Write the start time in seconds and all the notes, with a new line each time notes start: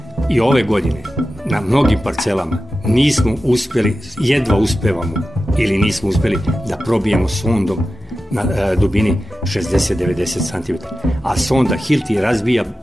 0.05 taiko high
0.18 taiko, taiko mid, taiko high
0.38 taiko mid, taiko high
0.50 taiko mid, taiko high, high woodblock
0.71 taiko high
0.84 taiko, taiko mid, taiko high
1.05 taiko high, high woodblock
1.17 taiko mid, taiko high, high woodblock
1.38 taiko high
1.51 taiko mid, taiko high, high woodblock
1.72 taiko high
1.84 taiko, taiko low-mid, taiko high, high woodblock
2.05 taiko high
2.18 taiko rim, taiko high
2.38 taiko high, high woodblock
2.52 taiko low-mid, taiko high, high woodblock
2.72 taiko low-mid, taiko high
2.84 taiko, taiko low-mid, taiko high
3.05 taiko high
3.17 taiko, taiko low-mid, taiko high, high woodblock
3.38 taiko high
3.51 taiko high
3.71 taiko high, high woodblock
3.84 taiko low-mid, taiko high, high woodblock
4.04 taiko high
4.17 taiko high, high woodblock
4.37 taiko high
4.49 taiko, taiko low-mid, taiko mid, taiko high, high woodblock
4.70 taiko low-mid, taiko mid, taiko high
4.82 taiko low-mid, taiko mid, taiko high
5.02 taiko low-mid, taiko mid, taiko high, high woodblock
5.15 taiko low-mid, taiko mid, taiko high, high woodblock
5.35 taiko low-mid, taiko mid, taiko high
5.48 taiko, taiko low-mid, taiko mid, taiko high
5.69 taiko high
5.81 taiko low-mid, taiko mid, taiko high, high woodblock
6.14 taiko, taiko low-mid, taiko mid, taiko high
6.34 taiko low-mid, taiko mid, taiko high, high woodblock
6.47 taiko low-mid, taiko mid, taiko high, high woodblock
6.67 taiko high
6.80 taiko high, high woodblock
6.99 taiko high
7.12 taiko, taiko low-mid, taiko high
7.33 taiko low-mid
7.46 taiko low-mid
7.65 taiko high
7.78 taiko low-mid, taiko high
8.11 taiko high
8.31 taiko high
8.44 taiko, taiko low-mid, taiko high
8.77 taiko, taiko low-mid
8.97 taiko low-mid, taiko high
9.10 taiko low-mid, taiko high
9.42 taiko low-mid, taiko high
9.62 taiko high
9.75 taiko, taiko mid, taiko high
9.94 taiko mid
10.07 taiko mid, taiko high
10.27 taiko high
10.40 taiko mid, taiko high
10.72 taiko high
10.91 taiko high
11.04 taiko, taiko mid, taiko high
11.36 taiko, taiko mid, taiko high
11.55 taiko mid, taiko high
11.69 taiko mid, taiko high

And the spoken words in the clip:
I ove godine na mnogim parcelama nismo uspeli, jedva uspevamo ili nismo uspeli da probijemo sondom na e, dubini 60-90 cm. A sonda Hilti razbija,